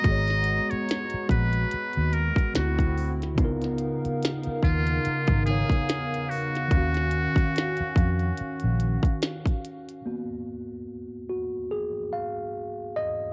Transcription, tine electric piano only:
X:1
M:4/4
L:1/8
Q:"Swing 16ths" 1/4=72
K:G#dor
V:1 name="Tine electric piano"
[G,FGc]6 [=D,=C=EF]2 | [C,B,DEA]4- [C,B,DEA] [C,B,Dce]3 | [D,CFe]8 | z3 F G e2 d |]
V:2 name="Tine electric piano"
z8 | z8 | z8 | [A,B,F]8 |]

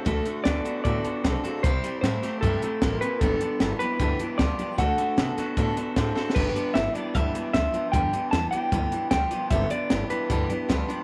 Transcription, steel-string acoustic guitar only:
X:1
M:4/4
L:1/8
Q:1/4=152
K:G
V:1 name="Steel-string acoustic guitar"
[D,A,DFA] [DFA] [A,DFA] [DFA] [D,A,DFA] [DFA] [A,DFA] [DFA] | [C,G,CEG] [CEG] [G,CEG] [CEG] [C,G,CEG] [CEG] [G,CEG] [CEG] | [G,,D,G,B,DG] [G,B,DG] [G,B,DG] [G,B,DG] [G,,D,G,B,DG] [G,B,DG] [G,B,DG] [G,B,DG] | [D,A,DFA] [DFA] [A,DFA] [DFA] [D,A,DFA] [DFA] [A,DFA] [DFA] |
[G,,D,G,B,DG] [G,B,DG] [G,B,DG] [G,B,DG] [G,,D,G,B,DG] [G,B,DG] [G,B,DG] [G,B,DG] | [G,,D,G,B,DG] [G,B,DG] [G,B,DG] [G,B,DG] [G,,D,G,B,DG] [G,B,DG] [G,B,DG] [G,B,DG] | [G,,D,G,B,DG] [G,B,DG] [G,B,DG] [G,B,DG] [G,,D,G,B,DG] [G,B,DG] [G,B,DG] [G,B,DG] |]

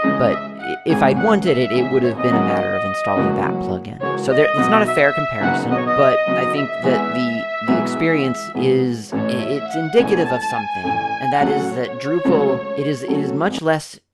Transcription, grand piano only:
X:1
M:4/4
L:1/16
Q:1/4=106
K:E
V:1 name="Grand piano" clef=bass
[C,,C,E,G,CG]2 z4 [G,,,G,,E,G,CG]2 [C,,C,E,G,CG]2 z2 [G,,,G,,E,G,CG]2 z/2 D,,/2 E,,/2 =F,,/2 | [F,,E,F,^A,CF]2 z4 [C,,C,E,A,CF]2 [F,,E,F,A,CF]2 z2 [C,,C,E,A,CF]2 z2 | [B,,,B,,D,F,B,F]2 z4 [F,,,F,,D,F,B,F]2 [B,,,B,,D,F,B,F]2 z2 [F,,,F,,D,F,B,F]2 z2 | [E,,E,G,B,G]2 z4 [B,,,B,,E,G,B,G]2 [E,,E,G,B,G]2 z2 [B,,,B,,E,G,B,G]2 z2 |
[K:A] [A,,,A,,E,A,CA]2 z4 [E,,,E,,E,A,CA]2 z4 [A,,,A,,E,A,CA]2 z2 | [F,,F,A,CA]2 z4 [C,,C,F,A,CA]2 z4 [F,,F,A,CA]2 z/2 G,,,/2 A,,,/2 z/2 |]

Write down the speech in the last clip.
But if I'd wanted it, it would have been a matter of installing that plugin. So there, that's not a fair comparison, but I think that the the experience is it's indicative of something, and that is that Drupal it is it is much less